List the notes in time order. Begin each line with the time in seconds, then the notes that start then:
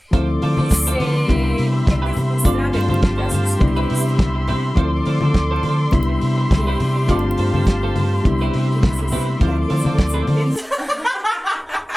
0.11 D2 F3 A3 C4 E4 F4 A4 C5 D5 C6 D6, kick, closed hi-hat, muted conga, low conga
0.29 muted clean electric guitar stroke
0.42 D3 F4 A4 C5, open hi-hat, muted conga
0.57 D3 F4 A4 C5, high conga
0.71 D2, kick, snare, closed hi-hat, muted conga
0.87 F4 A4 C5
1.00 D3 F4 A4 C5, open hi-hat, muted conga, high conga
1.16 muted clean electric guitar stroke
1.27 C2 G3 B3 D4 E4 G4 E5 B5, muted clean electric guitar stroke, kick, closed hi-hat, high conga, low conga
1.44 muted clean electric guitar stroke
1.58 C3, open hi-hat
1.73 muted clean electric guitar stroke
1.86 C2, muted clean electric guitar stroke, kick, snare, closed hi-hat, muted conga, high conga
2.02 E4 G4 B4
2.15 C3, muted clean electric guitar stroke, open hi-hat, muted conga, low conga
2.31 muted clean electric guitar stroke
2.44 G1 A3 C4 D4 F4 G4 A4 D5 F5 A5, kick, closed hi-hat, muted conga, low conga
2.60 muted clean electric guitar stroke
2.73 G2 F4 A4 C5, open hi-hat, muted conga
2.88 G2 F4 A4 C5, high conga
3.02 G1, kick, snare, closed hi-hat
3.18 F4 A4 C5
3.31 G2 F4 A4 C5, open hi-hat, high conga
3.47 muted clean electric guitar stroke
3.59 C2 G3 B3 D4 E4 E5 B5, muted clean electric guitar stroke, kick, closed hi-hat, high conga, low conga
3.76 C4 E4 B4
3.90 C3 C4 E4 B4, open hi-hat, muted conga
4.06 muted clean electric guitar stroke
4.18 C2, muted clean electric guitar stroke, kick, snare, closed hi-hat, high conga
4.35 muted clean electric guitar stroke
4.48 C3 C4 E4 B4, open hi-hat, muted conga, low conga
4.64 muted clean electric guitar stroke
4.75 D2 F3 A3 C4 E4 F4 A4 C5 D5 D6, kick, closed hi-hat, muted conga, low conga
4.93 muted clean electric guitar stroke
5.05 D3 F4 A4 C5, open hi-hat, muted conga
5.21 D3 F4 A4 C5, high conga
5.34 D2, kick, snare, closed hi-hat
5.51 F4 A4 C5
5.63 D3 F4 A4 C5, open hi-hat, high conga
5.80 muted clean electric guitar stroke
5.91 C2 G3 B3 D4 E4 G4 E5 B5, muted clean electric guitar stroke, kick, closed hi-hat, muted conga, high conga, low conga
6.09 muted clean electric guitar stroke
6.21 C3, open hi-hat
6.38 muted clean electric guitar stroke
6.51 C2, muted clean electric guitar stroke, kick, snare, closed hi-hat, muted conga, high conga
6.67 C4 E4 B4
6.80 C3, muted clean electric guitar stroke, open hi-hat, muted conga, low conga
6.96 muted clean electric guitar stroke
7.07 G1 A3 C4 D4 F4 A4 D5 F5 A5, kick, closed hi-hat, muted conga, low conga
7.25 muted clean electric guitar stroke
7.38 G2 F4 A4 C5, open hi-hat, muted conga
7.54 G2 F4 A4 C5, high conga
7.67 G1, kick, snare, closed hi-hat
7.83 F4 A4 C5
7.96 G2 F4 A4 C5, open hi-hat, muted conga, high conga
8.12 muted clean electric guitar stroke
8.23 C2 G3 B3 D4 E4 E5 B5, muted clean electric guitar stroke, kick, closed hi-hat, muted conga, high conga, low conga
8.41 C4 E4 B4
8.54 C3 C4 E4 B4, open hi-hat, muted conga
8.70 muted clean electric guitar stroke
8.83 C2, kick, snare, closed hi-hat, muted conga, high conga
8.99 muted clean electric guitar stroke
9.12 C3 C4 E4 B4, open hi-hat, muted conga, low conga
9.28 muted clean electric guitar stroke
9.40 D2 F3 A3 C4 E4 F4 A4 C5 D5 D6, kick, closed hi-hat, low conga
9.57 muted clean electric guitar stroke
9.70 D3 F4 A4 C5, open hi-hat, muted conga
9.85 D3 F4 A4 C5, high conga
9.98 D2, kick, snare, closed hi-hat
10.14 F4 A4 C5
10.27 D3 F4 A4 C5, open hi-hat, high conga